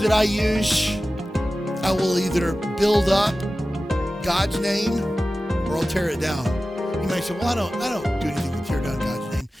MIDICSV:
0, 0, Header, 1, 9, 480
1, 0, Start_track
1, 0, Key_signature, -4, "major"
1, 0, Tempo, 638298
1, 1017, Time_signature, 4, 2, 24, 8
1, 7073, End_track
2, 0, Start_track
2, 0, Title_t, "Grand piano"
2, 0, Program_c, 0, 0
2, 50, Note_on_c, 0, 68, 92
2, 105, Note_off_c, 0, 68, 0
2, 289, Note_on_c, 0, 75, 95
2, 743, Note_off_c, 0, 75, 0
2, 1011, Note_on_c, 0, 72, 88
2, 1464, Note_off_c, 0, 72, 0
2, 1490, Note_on_c, 0, 70, 91
2, 1944, Note_off_c, 0, 70, 0
2, 1970, Note_on_c, 0, 68, 93
2, 2197, Note_off_c, 0, 68, 0
2, 2211, Note_on_c, 0, 73, 114
2, 2664, Note_off_c, 0, 73, 0
2, 2931, Note_on_c, 0, 72, 109
2, 3412, Note_on_c, 0, 70, 98
2, 3429, Note_off_c, 0, 72, 0
2, 3893, Note_on_c, 0, 67, 89
2, 3909, Note_off_c, 0, 70, 0
2, 4132, Note_on_c, 0, 72, 102
2, 4143, Note_off_c, 0, 67, 0
2, 4585, Note_off_c, 0, 72, 0
2, 4851, Note_on_c, 0, 75, 95
2, 5331, Note_on_c, 0, 73, 88
2, 5349, Note_off_c, 0, 75, 0
2, 5810, Note_on_c, 0, 72, 94
2, 5829, Note_off_c, 0, 73, 0
2, 6037, Note_off_c, 0, 72, 0
2, 6050, Note_on_c, 0, 77, 120
2, 6504, Note_off_c, 0, 77, 0
2, 6770, Note_on_c, 0, 72, 107
2, 7073, Note_off_c, 0, 72, 0
2, 7073, End_track
3, 0, Start_track
3, 0, Title_t, "Analog polysynth"
3, 0, Program_c, 1, 90
3, 0, Note_on_c, 1, 51, 79
3, 0, Note_on_c, 1, 60, 83
3, 0, Note_on_c, 1, 68, 85
3, 988, Note_off_c, 1, 51, 0
3, 988, Note_off_c, 1, 60, 0
3, 988, Note_off_c, 1, 68, 0
3, 1018, Note_on_c, 1, 53, 76
3, 1018, Note_on_c, 1, 61, 76
3, 1018, Note_on_c, 1, 68, 85
3, 2908, Note_off_c, 1, 53, 0
3, 2908, Note_off_c, 1, 61, 0
3, 2908, Note_off_c, 1, 68, 0
3, 2938, Note_on_c, 1, 55, 76
3, 2938, Note_on_c, 1, 70, 85
3, 2939, Note_on_c, 1, 65, 76
3, 4828, Note_off_c, 1, 55, 0
3, 4828, Note_off_c, 1, 65, 0
3, 4828, Note_off_c, 1, 70, 0
3, 4858, Note_on_c, 1, 68, 77
3, 4859, Note_on_c, 1, 67, 79
3, 4859, Note_on_c, 1, 84, 88
3, 6508, Note_off_c, 1, 67, 0
3, 6508, Note_off_c, 1, 68, 0
3, 6508, Note_off_c, 1, 84, 0
3, 6537, Note_on_c, 1, 51, 81
3, 6538, Note_on_c, 1, 60, 80
3, 6538, Note_on_c, 1, 68, 93
3, 7073, Note_off_c, 1, 51, 0
3, 7073, Note_off_c, 1, 60, 0
3, 7073, Note_off_c, 1, 68, 0
3, 7073, End_track
4, 0, Start_track
4, 0, Title_t, "Synth keys"
4, 0, Program_c, 2, 88
4, 0, Control_c, 2, 64, 127
4, 0, Note_on_c, 2, 44, 67
4, 0, Note_on_c, 2, 56, 71
4, 0, Note_on_c, 2, 60, 65
4, 0, Note_on_c, 2, 63, 69
4, 0, Note_on_c, 2, 72, 79
4, 667, Note_off_c, 2, 56, 0
4, 669, Note_off_c, 2, 60, 0
4, 670, Note_off_c, 2, 63, 0
4, 672, Note_off_c, 2, 72, 0
4, 1012, Note_on_c, 2, 56, 70
4, 1016, Note_on_c, 2, 61, 65
4, 1017, Note_on_c, 2, 49, 62
4, 1018, Note_on_c, 2, 65, 62
4, 1021, Note_on_c, 2, 73, 76
4, 1026, Control_c, 2, 64, 0
4, 1029, Note_off_c, 2, 44, 0
4, 1179, Control_c, 2, 64, 127
4, 1198, Note_off_c, 2, 56, 0
4, 1200, Note_off_c, 2, 61, 0
4, 1201, Note_off_c, 2, 65, 0
4, 1203, Note_off_c, 2, 73, 0
4, 1253, Note_on_c, 2, 56, 74
4, 1255, Note_on_c, 2, 61, 72
4, 1258, Note_on_c, 2, 65, 68
4, 1262, Note_on_c, 2, 73, 83
4, 1347, Note_off_c, 2, 56, 0
4, 1348, Note_off_c, 2, 61, 0
4, 1350, Note_off_c, 2, 65, 0
4, 1351, Note_off_c, 2, 73, 0
4, 1372, Note_on_c, 2, 56, 73
4, 1375, Note_on_c, 2, 61, 70
4, 1378, Note_on_c, 2, 65, 68
4, 1382, Note_on_c, 2, 73, 77
4, 1707, Note_off_c, 2, 49, 0
4, 2107, Note_off_c, 2, 56, 0
4, 2109, Note_off_c, 2, 61, 0
4, 2110, Note_off_c, 2, 65, 0
4, 2112, Note_off_c, 2, 73, 0
4, 2933, Note_on_c, 2, 55, 75
4, 2935, Note_on_c, 2, 63, 68
4, 2937, Note_on_c, 2, 51, 63
4, 2938, Note_on_c, 2, 65, 65
4, 2941, Note_on_c, 2, 70, 74
4, 2948, Control_c, 2, 64, 0
4, 3078, Control_c, 2, 64, 127
4, 3485, Note_off_c, 2, 55, 0
4, 3486, Note_off_c, 2, 63, 0
4, 3487, Note_off_c, 2, 65, 0
4, 3489, Note_off_c, 2, 70, 0
4, 3627, Note_off_c, 2, 51, 0
4, 3654, Note_on_c, 2, 55, 76
4, 3657, Note_on_c, 2, 63, 69
4, 3660, Note_on_c, 2, 65, 72
4, 3663, Note_on_c, 2, 70, 81
4, 3747, Note_off_c, 2, 55, 0
4, 3749, Note_off_c, 2, 63, 0
4, 3750, Note_off_c, 2, 65, 0
4, 3752, Note_off_c, 2, 70, 0
4, 3773, Note_on_c, 2, 55, 77
4, 3777, Note_on_c, 2, 63, 66
4, 3778, Note_on_c, 2, 65, 70
4, 3782, Note_on_c, 2, 70, 79
4, 4508, Note_off_c, 2, 55, 0
4, 4510, Note_off_c, 2, 63, 0
4, 4510, Note_off_c, 2, 65, 0
4, 4512, Note_off_c, 2, 70, 0
4, 4853, Note_on_c, 2, 56, 77
4, 4856, Note_on_c, 2, 65, 68
4, 4859, Note_on_c, 2, 67, 66
4, 4862, Note_on_c, 2, 72, 77
4, 4867, Control_c, 2, 64, 0
4, 4985, Control_c, 2, 64, 127
4, 5038, Note_off_c, 2, 56, 0
4, 5040, Note_off_c, 2, 65, 0
4, 5041, Note_off_c, 2, 67, 0
4, 5043, Note_off_c, 2, 72, 0
4, 5091, Note_on_c, 2, 56, 81
4, 5093, Note_on_c, 2, 65, 70
4, 5098, Note_on_c, 2, 67, 73
4, 5100, Note_on_c, 2, 70, 83
4, 5186, Note_off_c, 2, 56, 0
4, 5187, Note_off_c, 2, 65, 0
4, 5189, Note_off_c, 2, 67, 0
4, 5190, Note_off_c, 2, 70, 0
4, 5211, Note_on_c, 2, 56, 75
4, 5213, Note_on_c, 2, 65, 70
4, 5217, Note_on_c, 2, 67, 67
4, 5220, Note_on_c, 2, 68, 81
4, 5947, Note_off_c, 2, 56, 0
4, 5948, Note_off_c, 2, 65, 0
4, 5950, Note_off_c, 2, 67, 0
4, 5951, Note_off_c, 2, 68, 0
4, 6532, Note_on_c, 2, 56, 82
4, 6535, Note_on_c, 2, 60, 76
4, 6537, Note_on_c, 2, 44, 67
4, 6538, Note_on_c, 2, 63, 75
4, 6542, Note_on_c, 2, 72, 86
4, 6548, Control_c, 2, 64, 0
4, 6667, Control_c, 2, 64, 127
4, 7073, Note_off_c, 2, 44, 0
4, 7073, Note_off_c, 2, 56, 0
4, 7073, Note_off_c, 2, 60, 0
4, 7073, Note_off_c, 2, 63, 0
4, 7073, Note_off_c, 2, 72, 0
4, 7073, End_track
5, 0, Start_track
5, 0, Title_t, "Analog synth pad"
5, 0, Program_c, 3, 89
5, 0, Note_on_c, 3, 53, 80
5, 0, Note_on_c, 3, 60, 67
5, 0, Note_on_c, 3, 63, 89
5, 997, Note_off_c, 3, 60, 0
5, 997, Note_off_c, 3, 63, 0
5, 1019, Note_on_c, 3, 61, 77
5, 1020, Note_on_c, 3, 65, 87
5, 2906, Note_off_c, 3, 53, 0
5, 2919, Note_off_c, 3, 61, 0
5, 2939, Note_on_c, 3, 55, 80
5, 2939, Note_on_c, 3, 63, 77
5, 4839, Note_off_c, 3, 55, 0
5, 4839, Note_off_c, 3, 63, 0
5, 4856, Note_on_c, 3, 53, 78
5, 4856, Note_on_c, 3, 79, 85
5, 6509, Note_off_c, 3, 65, 0
5, 6520, Note_off_c, 3, 79, 0
5, 6538, Note_on_c, 3, 63, 87
5, 6539, Note_on_c, 3, 60, 72
5, 7073, Note_off_c, 3, 53, 0
5, 7073, Note_off_c, 3, 60, 0
5, 7073, Note_off_c, 3, 63, 0
5, 7073, End_track
6, 0, Start_track
6, 0, Title_t, "Clean electric guitar"
6, 0, Program_c, 4, 27
6, 57, Note_on_c, 4, 56, 82
6, 124, Note_off_c, 4, 56, 0
6, 417, Note_on_c, 4, 58, 71
6, 484, Note_off_c, 4, 58, 0
6, 657, Note_on_c, 4, 56, 68
6, 724, Note_off_c, 4, 56, 0
6, 896, Note_on_c, 4, 53, 72
6, 964, Note_off_c, 4, 53, 0
6, 1018, Note_on_c, 4, 61, 88
6, 1085, Note_off_c, 4, 61, 0
6, 1379, Note_on_c, 4, 60, 63
6, 1445, Note_off_c, 4, 60, 0
6, 1738, Note_on_c, 4, 58, 70
6, 1805, Note_off_c, 4, 58, 0
6, 1978, Note_on_c, 4, 56, 84
6, 2045, Note_off_c, 4, 56, 0
6, 2338, Note_on_c, 4, 58, 69
6, 2405, Note_off_c, 4, 58, 0
6, 2578, Note_on_c, 4, 56, 69
6, 2645, Note_off_c, 4, 56, 0
6, 2818, Note_on_c, 4, 53, 70
6, 2884, Note_off_c, 4, 53, 0
6, 2939, Note_on_c, 4, 63, 92
6, 3005, Note_off_c, 4, 63, 0
6, 3298, Note_on_c, 4, 60, 63
6, 3365, Note_off_c, 4, 60, 0
6, 3659, Note_on_c, 4, 58, 73
6, 3725, Note_off_c, 4, 58, 0
6, 3898, Note_on_c, 4, 55, 81
6, 3965, Note_off_c, 4, 55, 0
6, 4258, Note_on_c, 4, 58, 71
6, 4324, Note_off_c, 4, 58, 0
6, 4498, Note_on_c, 4, 55, 72
6, 4565, Note_off_c, 4, 55, 0
6, 4738, Note_on_c, 4, 53, 75
6, 4805, Note_off_c, 4, 53, 0
6, 4856, Note_on_c, 4, 53, 91
6, 4923, Note_off_c, 4, 53, 0
6, 5217, Note_on_c, 4, 60, 66
6, 5284, Note_off_c, 4, 60, 0
6, 5578, Note_on_c, 4, 58, 68
6, 5644, Note_off_c, 4, 58, 0
6, 5816, Note_on_c, 4, 56, 83
6, 5883, Note_off_c, 4, 56, 0
6, 6177, Note_on_c, 4, 58, 70
6, 6244, Note_off_c, 4, 58, 0
6, 6417, Note_on_c, 4, 56, 70
6, 6484, Note_off_c, 4, 56, 0
6, 6657, Note_on_c, 4, 53, 75
6, 6724, Note_off_c, 4, 53, 0
6, 6776, Note_on_c, 4, 56, 98
6, 6844, Note_off_c, 4, 56, 0
6, 7073, End_track
7, 0, Start_track
7, 0, Title_t, "Analog synth bass"
7, 0, Program_c, 5, 38
7, 177, Note_on_c, 5, 34, 82
7, 267, Note_off_c, 5, 34, 0
7, 297, Note_on_c, 5, 36, 86
7, 387, Note_off_c, 5, 36, 0
7, 417, Note_on_c, 5, 34, 76
7, 508, Note_off_c, 5, 34, 0
7, 536, Note_on_c, 5, 32, 99
7, 717, Note_off_c, 5, 32, 0
7, 776, Note_on_c, 5, 36, 88
7, 866, Note_off_c, 5, 36, 0
7, 1018, Note_on_c, 5, 37, 112
7, 1108, Note_off_c, 5, 37, 0
7, 1377, Note_on_c, 5, 34, 94
7, 1467, Note_off_c, 5, 34, 0
7, 1736, Note_on_c, 5, 36, 85
7, 1916, Note_off_c, 5, 36, 0
7, 2217, Note_on_c, 5, 37, 88
7, 2397, Note_off_c, 5, 37, 0
7, 2457, Note_on_c, 5, 36, 94
7, 2637, Note_off_c, 5, 36, 0
7, 2697, Note_on_c, 5, 38, 89
7, 2877, Note_off_c, 5, 38, 0
7, 2938, Note_on_c, 5, 39, 104
7, 3028, Note_off_c, 5, 39, 0
7, 3300, Note_on_c, 5, 34, 85
7, 3389, Note_off_c, 5, 34, 0
7, 3656, Note_on_c, 5, 39, 89
7, 3837, Note_off_c, 5, 39, 0
7, 4137, Note_on_c, 5, 41, 88
7, 4317, Note_off_c, 5, 41, 0
7, 4377, Note_on_c, 5, 39, 88
7, 4557, Note_off_c, 5, 39, 0
7, 4617, Note_on_c, 5, 40, 83
7, 4797, Note_off_c, 5, 40, 0
7, 4858, Note_on_c, 5, 41, 107
7, 4948, Note_off_c, 5, 41, 0
7, 5217, Note_on_c, 5, 39, 84
7, 5307, Note_off_c, 5, 39, 0
7, 5576, Note_on_c, 5, 41, 86
7, 5757, Note_off_c, 5, 41, 0
7, 6057, Note_on_c, 5, 43, 94
7, 6237, Note_off_c, 5, 43, 0
7, 6296, Note_on_c, 5, 41, 90
7, 6477, Note_off_c, 5, 41, 0
7, 6538, Note_on_c, 5, 32, 96
7, 6808, Note_off_c, 5, 32, 0
7, 7073, End_track
8, 0, Start_track
8, 0, Title_t, "Muted clean electric guitar strokes"
8, 297, Note_on_c, 9, 29, 46
8, 372, Note_off_c, 9, 29, 0
8, 777, Note_on_c, 9, 29, 41
8, 852, Note_off_c, 9, 29, 0
8, 1257, Note_on_c, 9, 29, 44
8, 1332, Note_off_c, 9, 29, 0
8, 2218, Note_on_c, 9, 29, 47
8, 2293, Note_off_c, 9, 29, 0
8, 2698, Note_on_c, 9, 29, 43
8, 2773, Note_off_c, 9, 29, 0
8, 3179, Note_on_c, 9, 29, 45
8, 3254, Note_off_c, 9, 29, 0
8, 4139, Note_on_c, 9, 29, 46
8, 4214, Note_off_c, 9, 29, 0
8, 4618, Note_on_c, 9, 29, 42
8, 4693, Note_off_c, 9, 29, 0
8, 5097, Note_on_c, 9, 29, 44
8, 5172, Note_off_c, 9, 29, 0
8, 6057, Note_on_c, 9, 29, 47
8, 6132, Note_off_c, 9, 29, 0
8, 6537, Note_on_c, 9, 29, 41
8, 6612, Note_off_c, 9, 29, 0
8, 7017, Note_on_c, 9, 29, 44
8, 7073, Note_off_c, 9, 29, 0
8, 7073, End_track
9, 0, Start_track
9, 0, Title_t, "Drums"
9, 56, Note_on_c, 9, 42, 85
9, 57, Note_on_c, 9, 36, 92
9, 132, Note_off_c, 9, 36, 0
9, 132, Note_off_c, 9, 42, 0
9, 180, Note_on_c, 9, 42, 57
9, 255, Note_off_c, 9, 42, 0
9, 297, Note_on_c, 9, 36, 95
9, 300, Note_on_c, 9, 42, 74
9, 372, Note_off_c, 9, 36, 0
9, 375, Note_off_c, 9, 42, 0
9, 420, Note_on_c, 9, 42, 52
9, 495, Note_off_c, 9, 42, 0
9, 537, Note_on_c, 9, 54, 76
9, 538, Note_on_c, 9, 38, 116
9, 539, Note_on_c, 9, 42, 93
9, 612, Note_off_c, 9, 54, 0
9, 613, Note_off_c, 9, 38, 0
9, 614, Note_off_c, 9, 42, 0
9, 658, Note_on_c, 9, 42, 56
9, 733, Note_off_c, 9, 42, 0
9, 779, Note_on_c, 9, 42, 75
9, 854, Note_off_c, 9, 42, 0
9, 900, Note_on_c, 9, 42, 60
9, 975, Note_off_c, 9, 42, 0
9, 1017, Note_on_c, 9, 42, 103
9, 1018, Note_on_c, 9, 36, 117
9, 1092, Note_off_c, 9, 42, 0
9, 1093, Note_off_c, 9, 36, 0
9, 1138, Note_on_c, 9, 42, 53
9, 1213, Note_off_c, 9, 42, 0
9, 1258, Note_on_c, 9, 42, 78
9, 1333, Note_off_c, 9, 42, 0
9, 1376, Note_on_c, 9, 42, 52
9, 1452, Note_off_c, 9, 42, 0
9, 1497, Note_on_c, 9, 42, 91
9, 1497, Note_on_c, 9, 54, 59
9, 1498, Note_on_c, 9, 38, 94
9, 1572, Note_off_c, 9, 42, 0
9, 1573, Note_off_c, 9, 38, 0
9, 1573, Note_off_c, 9, 54, 0
9, 1619, Note_on_c, 9, 42, 49
9, 1694, Note_off_c, 9, 42, 0
9, 1738, Note_on_c, 9, 42, 78
9, 1813, Note_off_c, 9, 42, 0
9, 1858, Note_on_c, 9, 42, 54
9, 1934, Note_off_c, 9, 42, 0
9, 1977, Note_on_c, 9, 42, 79
9, 2052, Note_off_c, 9, 42, 0
9, 2100, Note_on_c, 9, 42, 55
9, 2175, Note_off_c, 9, 42, 0
9, 2217, Note_on_c, 9, 36, 98
9, 2220, Note_on_c, 9, 42, 67
9, 2293, Note_off_c, 9, 36, 0
9, 2295, Note_off_c, 9, 42, 0
9, 2339, Note_on_c, 9, 42, 53
9, 2414, Note_off_c, 9, 42, 0
9, 2456, Note_on_c, 9, 54, 76
9, 2457, Note_on_c, 9, 38, 111
9, 2458, Note_on_c, 9, 42, 97
9, 2531, Note_off_c, 9, 54, 0
9, 2533, Note_off_c, 9, 38, 0
9, 2533, Note_off_c, 9, 42, 0
9, 2579, Note_on_c, 9, 42, 53
9, 2654, Note_off_c, 9, 42, 0
9, 2699, Note_on_c, 9, 42, 74
9, 2774, Note_off_c, 9, 42, 0
9, 2820, Note_on_c, 9, 42, 58
9, 2895, Note_off_c, 9, 42, 0
9, 2938, Note_on_c, 9, 36, 115
9, 2938, Note_on_c, 9, 42, 101
9, 3013, Note_off_c, 9, 36, 0
9, 3013, Note_off_c, 9, 42, 0
9, 3059, Note_on_c, 9, 42, 52
9, 3134, Note_off_c, 9, 42, 0
9, 3179, Note_on_c, 9, 42, 79
9, 3254, Note_off_c, 9, 42, 0
9, 3297, Note_on_c, 9, 42, 51
9, 3300, Note_on_c, 9, 36, 93
9, 3372, Note_off_c, 9, 42, 0
9, 3376, Note_off_c, 9, 36, 0
9, 3417, Note_on_c, 9, 42, 94
9, 3418, Note_on_c, 9, 38, 98
9, 3418, Note_on_c, 9, 54, 57
9, 3492, Note_off_c, 9, 42, 0
9, 3493, Note_off_c, 9, 38, 0
9, 3493, Note_off_c, 9, 54, 0
9, 3539, Note_on_c, 9, 42, 51
9, 3614, Note_off_c, 9, 42, 0
9, 3659, Note_on_c, 9, 42, 72
9, 3734, Note_off_c, 9, 42, 0
9, 3778, Note_on_c, 9, 42, 52
9, 3854, Note_off_c, 9, 42, 0
9, 3897, Note_on_c, 9, 36, 93
9, 3897, Note_on_c, 9, 42, 82
9, 3972, Note_off_c, 9, 42, 0
9, 3973, Note_off_c, 9, 36, 0
9, 4020, Note_on_c, 9, 42, 55
9, 4095, Note_off_c, 9, 42, 0
9, 4137, Note_on_c, 9, 36, 93
9, 4140, Note_on_c, 9, 42, 70
9, 4212, Note_off_c, 9, 36, 0
9, 4215, Note_off_c, 9, 42, 0
9, 4259, Note_on_c, 9, 42, 57
9, 4334, Note_off_c, 9, 42, 0
9, 4376, Note_on_c, 9, 54, 79
9, 4378, Note_on_c, 9, 38, 111
9, 4379, Note_on_c, 9, 42, 96
9, 4451, Note_off_c, 9, 54, 0
9, 4453, Note_off_c, 9, 38, 0
9, 4454, Note_off_c, 9, 42, 0
9, 4499, Note_on_c, 9, 42, 56
9, 4574, Note_off_c, 9, 42, 0
9, 4620, Note_on_c, 9, 42, 73
9, 4695, Note_off_c, 9, 42, 0
9, 4740, Note_on_c, 9, 42, 59
9, 4815, Note_off_c, 9, 42, 0
9, 4858, Note_on_c, 9, 36, 120
9, 4858, Note_on_c, 9, 42, 98
9, 4933, Note_off_c, 9, 36, 0
9, 4933, Note_off_c, 9, 42, 0
9, 4979, Note_on_c, 9, 42, 53
9, 5054, Note_off_c, 9, 42, 0
9, 5099, Note_on_c, 9, 42, 81
9, 5174, Note_off_c, 9, 42, 0
9, 5217, Note_on_c, 9, 42, 54
9, 5292, Note_off_c, 9, 42, 0
9, 5338, Note_on_c, 9, 42, 97
9, 5338, Note_on_c, 9, 54, 58
9, 5339, Note_on_c, 9, 38, 102
9, 5413, Note_off_c, 9, 42, 0
9, 5413, Note_off_c, 9, 54, 0
9, 5414, Note_off_c, 9, 38, 0
9, 5459, Note_on_c, 9, 42, 50
9, 5534, Note_off_c, 9, 42, 0
9, 5578, Note_on_c, 9, 42, 78
9, 5653, Note_off_c, 9, 42, 0
9, 5698, Note_on_c, 9, 42, 52
9, 5774, Note_off_c, 9, 42, 0
9, 5816, Note_on_c, 9, 42, 84
9, 5892, Note_off_c, 9, 42, 0
9, 5940, Note_on_c, 9, 42, 59
9, 6015, Note_off_c, 9, 42, 0
9, 6056, Note_on_c, 9, 36, 93
9, 6059, Note_on_c, 9, 42, 67
9, 6132, Note_off_c, 9, 36, 0
9, 6134, Note_off_c, 9, 42, 0
9, 6179, Note_on_c, 9, 42, 52
9, 6254, Note_off_c, 9, 42, 0
9, 6297, Note_on_c, 9, 54, 76
9, 6298, Note_on_c, 9, 38, 113
9, 6299, Note_on_c, 9, 42, 93
9, 6372, Note_off_c, 9, 54, 0
9, 6373, Note_off_c, 9, 38, 0
9, 6374, Note_off_c, 9, 42, 0
9, 6419, Note_on_c, 9, 42, 51
9, 6494, Note_off_c, 9, 42, 0
9, 6538, Note_on_c, 9, 36, 104
9, 6539, Note_on_c, 9, 42, 74
9, 6613, Note_off_c, 9, 36, 0
9, 6614, Note_off_c, 9, 42, 0
9, 6660, Note_on_c, 9, 42, 59
9, 6735, Note_off_c, 9, 42, 0
9, 6778, Note_on_c, 9, 42, 108
9, 6853, Note_off_c, 9, 42, 0
9, 6899, Note_on_c, 9, 42, 54
9, 6975, Note_off_c, 9, 42, 0
9, 7018, Note_on_c, 9, 42, 75
9, 7019, Note_on_c, 9, 36, 95
9, 7073, Note_off_c, 9, 36, 0
9, 7073, Note_off_c, 9, 42, 0
9, 7073, End_track
0, 0, End_of_file